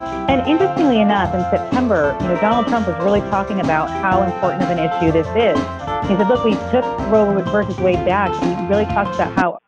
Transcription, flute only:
0.00 0.32 G5 loud
0.30 0.44 F5 loud
0.45 0.77 G5 loud
0.76 0.92 F5 loud
0.92 1.13 F5 medium
1.13 1.26 G5 medium
1.25 1.64 F5 medium
1.63 1.72 E5 medium
1.70 2.19 D5 medium
2.21 2.65 E5 medium
2.70 3.14 D5 medium
3.16 3.66 C5 medium
3.64 4.13 G5 loud
4.11 4.30 F5 loud
4.29 4.60 G5 loud
4.61 4.75 F5 medium
4.77 5.06 F5 loud
5.08 5.27 D5 medium
5.25 5.43 C5 medium
5.41 5.79 E5 medium
5.80 5.87 F5 medium
5.89 6.03 F5 medium
6.04 6.30 D5 medium
6.51 7.01 D5 medium
6.99 7.63 E5 medium

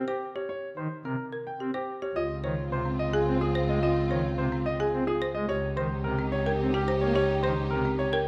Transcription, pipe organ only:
0.77 0.87 D#3 soft
1.05 1.15 C3 soft
1.60 1.71 C4 soft
2.44 2.54 D#3 medium
2.71 2.82 C3 medium
3.27 3.37 C4 medium
3.69 3.79 G#3 medium
4.10 4.21 D#3 medium
4.38 4.48 C3 medium
4.93 5.04 C4 medium
5.35 5.46 G#3 medium
5.77 5.87 D#3 medium
6.05 6.15 C3 medium
6.61 6.71 C4 medium
7.02 7.13 A#3 medium
7.44 7.54 D#3 medium
7.71 7.82 C3 medium

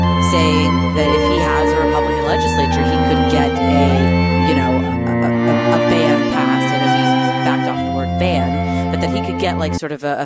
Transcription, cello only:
0.00 0.79 F2 medium
0.94 2.12 D2 medium
2.28 3.40 E2 medium
3.56 4.72 F2 medium
4.89 6.15 A#2 medium
6.32 7.59 C3 medium
7.75 9.04 F2 medium
9.22 9.78 F2 soft

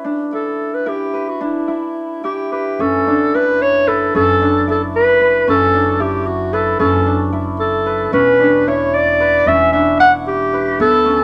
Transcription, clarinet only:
0.34 0.76 A4 medium
0.74 0.90 B4 medium
0.89 1.30 G4 medium
1.29 1.42 F#4 medium
1.43 2.21 E4 medium
2.25 2.50 G4 medium
2.53 2.82 G4 medium
2.81 3.37 A4 medium
3.35 3.63 B4 medium
3.62 3.90 C#5 medium
3.88 4.15 A4 medium
4.16 4.65 A4 loud
4.71 4.82 A4 medium
4.96 5.45 B4 medium
5.50 6.03 A4 loud
6.01 6.28 G4 medium
6.26 6.55 F#4 medium
6.53 6.80 A4 medium
6.80 7.29 A4 medium
7.60 8.10 A4 medium
8.14 8.69 B4 medium
8.68 8.96 C#5 medium
8.95 9.49 D5 medium
9.48 9.72 E5 loud
9.73 9.99 E5 medium
10.00 10.12 F#5 medium
10.28 10.77 G4 medium
10.81 11.23 A4 loud

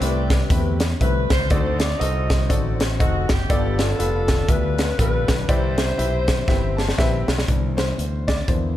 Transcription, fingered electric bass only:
0.01 0.43 C2 medium
0.50 0.93 E2 loud
1.01 1.26 C2 medium
1.30 1.48 C#2 loud
1.50 1.93 D2 loud
2.01 2.50 C2 loud
2.50 3.02 A1 loud
3.01 3.25 F1 medium
3.30 3.47 F#1 medium
3.50 3.92 G1 loud
4.00 4.42 F1 medium
4.48 4.91 D2 medium
4.99 5.24 A#1 loud
5.29 5.46 B1 medium
5.49 5.91 C2 loud
5.99 6.41 B1 medium
6.48 6.91 G1 medium
6.99 7.24 A#1 medium
7.28 7.46 B1 medium
7.49 7.91 C2 loud
7.98 8.41 D2 medium
8.48 8.74 E2 medium

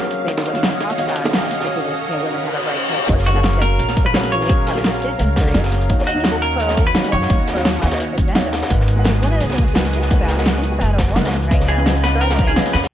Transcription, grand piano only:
0.00 0.30 F#3 medium
0.00 0.30 C#4 medium
0.00 0.30 G#4 medium
0.00 0.30 A#4 medium
0.00 0.28 F5 medium
0.27 0.52 D#3 medium
0.27 0.52 D#4 medium
0.27 0.53 F#4 medium
0.27 0.53 C#5 medium
0.27 0.53 F5 medium
0.53 0.96 D#3 medium
0.53 0.96 D#4 medium
0.53 0.97 F#4 medium
0.53 0.97 C#5 medium
0.53 0.98 F5 medium
0.98 1.22 D#3 medium
0.98 1.23 D#4 medium
0.98 1.23 F#4 medium
0.98 1.23 C#5 medium
0.98 1.23 F5 medium
1.24 1.67 D#3 medium
1.24 1.67 D#4 medium
1.24 1.67 F#4 medium
1.24 1.68 C#5 medium
1.24 1.68 F5 medium
3.08 3.32 F#3 medium
3.08 3.33 C#4 medium
3.08 3.33 G#4 medium
3.08 3.34 A#4 medium
3.08 3.34 F5 medium
3.34 4.11 F#3 medium
3.34 4.12 C#4 medium
3.34 4.12 G#4 medium
3.34 4.13 A#4 medium
3.34 4.13 F5 medium
4.13 4.22 F#3 medium
4.13 4.22 C#4 medium
4.13 4.22 G#4 medium
4.13 4.22 A#4 medium
4.13 4.23 F5 medium
4.48 4.73 F#3 medium
4.48 4.74 C#4 medium
4.48 4.74 G#4 medium
4.48 4.74 A#4 medium
4.48 4.74 F5 medium
4.75 5.52 F#3 medium
4.75 5.52 C#4 medium
4.75 5.53 G#4 medium
4.75 5.53 A#4 medium
4.75 5.53 F5 medium
5.54 5.62 F#3 medium
5.54 5.63 C#4 medium
5.54 5.63 G#4 medium
5.54 5.63 A#4 medium
5.54 5.63 F5 loud
5.89 6.13 D#3 medium
5.89 6.14 D#4 medium
5.89 6.14 F#4 medium
5.89 6.14 C#5 medium
5.89 6.15 F5 medium
6.15 6.92 D#3 medium
6.15 6.92 D#4 medium
6.15 6.93 F#4 medium
6.15 6.93 C#5 medium
6.15 6.94 F5 medium
6.94 7.03 D#3 medium
6.94 7.03 D#4 medium
6.94 7.03 F#4 medium
6.94 7.03 C#5 medium
6.94 7.03 F5 loud
7.29 7.53 D#3 medium
7.29 7.54 D#4 medium
7.29 7.55 F#4 medium
7.29 7.55 C#5 medium
7.29 7.55 F5 medium
7.55 8.32 D#3 medium
7.55 8.33 D#4 medium
7.55 8.33 F#4 medium
7.55 8.33 C#5 medium
7.55 8.34 F5 medium
8.34 8.43 D#3 medium
8.34 8.43 D#4 medium
8.34 8.43 F#4 medium
8.34 8.43 C#5 medium
8.34 8.44 F5 medium
8.70 8.94 G#3 medium
8.70 8.95 D#4 medium
8.70 8.95 A#4 medium
8.70 8.95 B4 medium
8.70 8.95 F#5 medium
8.96 9.73 G#3 medium
8.96 9.73 D#4 medium
8.96 9.74 A#4 medium
8.96 9.74 B4 medium
8.96 9.75 F#5 medium
9.75 9.83 G#3 medium
9.75 9.84 D#4 medium
9.75 9.84 A#4 medium
9.75 9.84 B4 medium
9.75 9.84 F#5 medium
10.10 10.35 G#3 medium
10.10 10.35 D#4 medium
10.10 10.35 A#4 medium
10.10 10.36 B4 medium
10.10 10.36 F#5 medium
10.36 11.13 G#3 medium
10.36 11.14 D#4 medium
10.36 11.14 A#4 medium
10.36 11.14 B4 medium
10.36 11.15 F#5 medium
11.15 11.24 G#3 medium
11.15 11.24 D#4 medium
11.15 11.24 A#4 medium
11.15 11.24 B4 medium
11.15 11.24 F#5 loud
11.50 11.75 C#3 medium
11.50 11.76 C#4 medium
11.50 11.76 B4 medium
11.50 11.76 D#5 medium
11.50 11.76 F5 medium
11.76 12.54 C#3 medium
11.76 12.54 C#4 medium
11.76 12.54 B4 medium
11.76 12.55 D#5 medium
11.76 12.55 F5 medium
12.55 12.64 C#3 medium
12.55 12.64 C#4 medium
12.55 12.64 B4 medium
12.55 12.65 D#5 medium
12.55 12.65 F5 loud

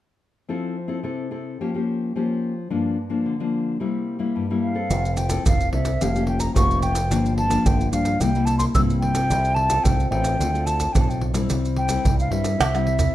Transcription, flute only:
4.61 5.18 F5 medium
5.17 5.45 G5 medium
5.47 5.72 F5 medium
5.73 6.04 E5 medium
6.02 6.27 F5 medium
6.28 6.41 G5 medium
6.40 6.55 A#5 medium
6.56 6.81 C#6 medium
6.82 7.34 G5 medium
7.38 7.68 A5 medium
7.67 7.92 G5 medium
7.92 8.22 F5 medium
8.21 8.47 G5 medium
8.46 8.58 A5 medium
8.58 8.64 C6 medium
8.75 8.81 E6 medium
9.00 9.56 G5 loud
9.55 9.85 A5 loud
9.84 10.10 G5 medium
10.11 10.68 G5 loud
10.66 10.94 A5 medium
10.93 11.02 G5 medium
11.01 11.11 A5 medium
11.09 11.23 G5 medium
11.78 12.16 G5 medium
12.20 12.33 F5 medium
12.31 13.14 E5 medium

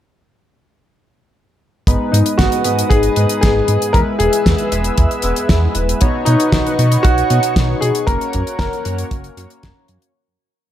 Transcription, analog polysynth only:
1.87 2.62 G#2 medium
1.87 2.62 G#3 medium
1.87 2.62 B3 medium
1.87 2.62 D#4 medium
1.87 2.62 B4 loud
2.65 3.14 G#2 medium
2.65 3.14 G#3 medium
2.65 3.14 B3 medium
2.65 3.14 D#4 medium
2.65 3.14 B4 medium
3.17 3.91 G#2 medium
3.17 3.91 G#3 medium
3.17 3.91 B3 medium
3.17 3.91 D#4 medium
3.17 3.91 B4 loud
3.94 4.69 G#3 medium
3.94 4.69 B3 medium
3.94 4.69 E4 medium
3.94 4.69 B4 loud
4.72 5.20 G#3 medium
4.72 5.20 B3 medium
4.72 5.20 E4 medium
4.72 5.20 B4 loud
5.23 5.98 G#3 medium
5.23 5.98 B3 medium
5.23 5.98 E4 medium
5.23 5.98 B4 loud
6.01 6.76 B2 medium
6.01 6.76 B3 medium
6.01 6.76 D#4 medium
6.01 6.76 F#4 medium
6.01 6.76 C#5 loud
6.79 7.27 B2 medium
6.79 7.27 B3 medium
6.79 7.27 D#4 medium
6.79 7.27 F#4 medium
6.79 7.27 C#5 loud
7.30 8.05 B2 medium
7.30 8.05 B3 medium
7.30 8.05 D#4 medium
7.30 8.05 F#4 medium
7.30 8.05 C#5 loud
8.08 8.83 A#3 medium
8.08 8.82 C#4 medium
8.08 8.83 F#4 medium
8.08 8.83 C#5 loud
8.86 9.34 A#3 medium
8.86 9.34 C#4 medium
8.86 9.34 F#4 medium
8.86 9.34 C#5 loud
9.37 10.12 A#3 medium
9.37 10.12 C#4 medium
9.37 10.12 F#4 medium
9.37 10.12 C#5 loud

